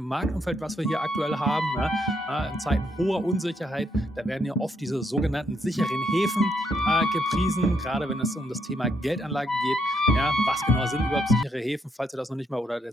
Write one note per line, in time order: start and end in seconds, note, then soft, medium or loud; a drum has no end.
0.23 taiko medium
0.23 taiko high soft
0.53 taiko high soft
0.69 taiko high soft
0.84 1.48 C#6 medium
0.84 taiko high medium
1.16 taiko high soft
1.31 taiko high soft
1.46 1.77 B5 medium
1.46 taiko high medium
1.77 2.10 G5 medium
1.77 taiko medium
1.77 taiko high soft
1.92 taiko high soft
2.08 2.55 F#5 medium
2.08 taiko high medium
2.39 taiko soft
2.39 taiko high soft
2.55 taiko high soft
2.70 taiko medium
2.70 taiko high medium
3.02 taiko high soft
3.17 taiko high soft
3.33 taiko high medium
3.79 taiko high soft
3.94 taiko medium
3.94 taiko high medium
4.25 taiko high soft
4.41 taiko high soft
4.56 taiko high medium
4.87 taiko high soft
5.02 taiko high soft
5.17 taiko medium
5.17 taiko high medium
5.48 taiko high soft
5.64 taiko high soft
5.79 6.43 C#6 medium
5.79 taiko high medium
6.09 taiko high soft
6.25 taiko high soft
6.40 6.66 B5 medium
6.40 taiko high medium
6.65 6.74 F#6 medium
6.71 7.04 D6 medium
6.71 taiko medium
6.71 taiko high soft
6.86 taiko high soft
7.02 7.48 C#6 medium
7.02 taiko high medium
7.32 taiko medium
7.32 taiko high soft
7.48 taiko high soft
7.63 taiko medium
7.63 taiko high medium
7.94 taiko high soft
8.10 taiko high soft
8.24 taiko high medium
8.55 taiko high soft
8.70 taiko high soft
8.85 taiko medium
8.85 taiko high medium
9.16 taiko high soft
9.32 taiko high soft
9.47 9.80 B5 medium
9.78 9.95 C#6 medium
9.94 10.11 D6 medium
10.08 10.64 C#6 loud
10.08 taiko medium
10.08 taiko low-mid medium
10.08 taiko high medium
10.38 taiko high medium
10.62 10.71 G5 medium
10.69 11.02 F#5 medium
10.69 taiko medium
10.69 taiko low-mid medium
10.69 taiko high medium
11.00 11.30 G5 medium
11.00 taiko medium
11.00 taiko high soft
11.15 taiko high soft
11.30 11.43 B5 medium
11.30 taiko low-mid medium
11.30 taiko high medium